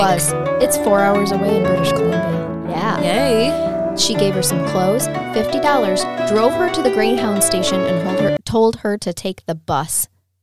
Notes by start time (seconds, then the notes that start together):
Already playing: C#4
0.08 D2 E2 D4 D5
0.28 B3 D4 E4 F#4 B4
0.44 C#4 D4 E4 F#4 C#5
0.60 A1 D4 D5
0.74 D4
0.80 D4 E4 F#4
0.86 D4
0.96 D4 E4 F#4 E5
1.10 F#2 F#5
1.15 F#4
1.29 A3 C#4 F#4 G5
1.34 G4
1.45 A3 C#4 F#4 A4
1.60 C#2 C#5
1.65 C#5
1.77 C#5
1.83 A3 C#4 F#4 C#5
1.96 A3 C#4 F#4 A4
2.10 E4 E5
2.14 A2
2.30 A3 B3 C#4 E4 B4
2.47 A3 C#4 E4
2.65 E2
2.83 A3 C#4 E4
2.94 D4 D5 E5
2.99 A3 C#4 E4
3.13 E2 E4 E5
3.34 G3 D4 E4
3.50 G3 D4 E4
3.66 B1
3.84 G3 D4 E4
4.00 G3 D4 E4
4.14 D2 D4 D5
4.33 B3 B4
4.47 A3 C#4 D4 E4 B4 C#5
4.51 C#5
4.64 A3 D4 E4 D5
4.99 A3 D4 E4 E5
5.14 B2 F#4 F#5
5.34 D4 D5
5.49 B3 D4 E4 F#4 E5
5.65 B3 D4 F#4 D5
5.84 E5
6.00 B3 F#4 F#5
6.04 D4 F#4
6.17 B2 E4 E5
6.35 E4 E5
6.52 B3 E4 G4
6.67 B3 E4 F#4 G4 F#5
6.86 G4 G5
7.03 B3 E4 G4
7.17 A2 E4 E5
7.36 E4 E5
7.54 C#4 E4 A4
7.61 D5
7.67 C#4 C#5
7.71 E4 A4
7.88 D4
8.00 C#4 D4 C#5
8.04 E4 A4 C#5
8.09 D4
8.19 D2 D4 D5